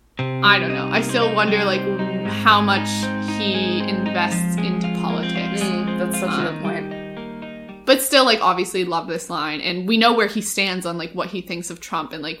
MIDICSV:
0, 0, Header, 1, 2, 480
1, 0, Start_track
1, 0, Key_signature, -3, "major"
1, 0, Tempo, 517688
1, 178, Time_signature, 4, 2, 24, 8
1, 10634, End_track
2, 0, Start_track
2, 0, Title_t, "Clean electric guitar"
2, 0, Program_c, 0, 27
2, 176, Note_on_c, 0, 48, 74
2, 415, Note_on_c, 0, 55, 58
2, 649, Note_on_c, 0, 63, 58
2, 889, Note_on_c, 0, 58, 50
2, 1012, Note_off_c, 0, 58, 0
2, 1012, Note_on_c, 0, 60, 39
2, 1126, Note_off_c, 0, 63, 0
2, 1130, Note_on_c, 0, 63, 63
2, 1356, Note_off_c, 0, 55, 0
2, 1367, Note_on_c, 0, 55, 62
2, 1598, Note_off_c, 0, 60, 0
2, 1609, Note_on_c, 0, 60, 54
2, 1843, Note_off_c, 0, 63, 0
2, 1847, Note_on_c, 0, 63, 53
2, 2085, Note_off_c, 0, 48, 0
2, 2088, Note_on_c, 0, 44, 75
2, 2133, Note_off_c, 0, 55, 0
2, 2328, Note_on_c, 0, 56, 55
2, 2565, Note_off_c, 0, 63, 0
2, 2569, Note_on_c, 0, 63, 64
2, 2803, Note_off_c, 0, 60, 0
2, 2807, Note_on_c, 0, 60, 54
2, 3033, Note_off_c, 0, 63, 0
2, 3044, Note_on_c, 0, 63, 64
2, 3283, Note_off_c, 0, 56, 0
2, 3287, Note_on_c, 0, 56, 63
2, 3521, Note_off_c, 0, 60, 0
2, 3525, Note_on_c, 0, 60, 55
2, 3751, Note_off_c, 0, 63, 0
2, 3763, Note_on_c, 0, 63, 63
2, 4001, Note_off_c, 0, 44, 0
2, 4004, Note_on_c, 0, 53, 77
2, 4049, Note_off_c, 0, 63, 0
2, 4242, Note_off_c, 0, 56, 0
2, 4246, Note_on_c, 0, 56, 58
2, 4487, Note_on_c, 0, 65, 59
2, 4723, Note_off_c, 0, 60, 0
2, 4726, Note_on_c, 0, 58, 55
2, 4844, Note_off_c, 0, 58, 0
2, 4844, Note_on_c, 0, 60, 43
2, 4954, Note_off_c, 0, 65, 0
2, 4965, Note_on_c, 0, 65, 64
2, 5191, Note_off_c, 0, 56, 0
2, 5202, Note_on_c, 0, 56, 60
2, 5436, Note_off_c, 0, 60, 0
2, 5447, Note_on_c, 0, 60, 49
2, 5677, Note_off_c, 0, 65, 0
2, 5688, Note_on_c, 0, 65, 58
2, 5924, Note_off_c, 0, 53, 0
2, 5929, Note_on_c, 0, 51, 71
2, 5971, Note_off_c, 0, 56, 0
2, 5973, Note_off_c, 0, 60, 0
2, 5973, Note_off_c, 0, 65, 0
2, 6163, Note_on_c, 0, 55, 59
2, 6410, Note_on_c, 0, 63, 60
2, 6645, Note_on_c, 0, 58, 51
2, 6879, Note_off_c, 0, 63, 0
2, 6883, Note_on_c, 0, 63, 61
2, 7123, Note_off_c, 0, 55, 0
2, 7127, Note_on_c, 0, 55, 63
2, 7368, Note_off_c, 0, 58, 0
2, 7372, Note_on_c, 0, 58, 52
2, 7608, Note_off_c, 0, 63, 0
2, 7612, Note_on_c, 0, 63, 59
2, 8363, Note_off_c, 0, 51, 0
2, 8363, Note_off_c, 0, 55, 0
2, 8363, Note_off_c, 0, 58, 0
2, 8363, Note_off_c, 0, 63, 0
2, 10634, End_track
0, 0, End_of_file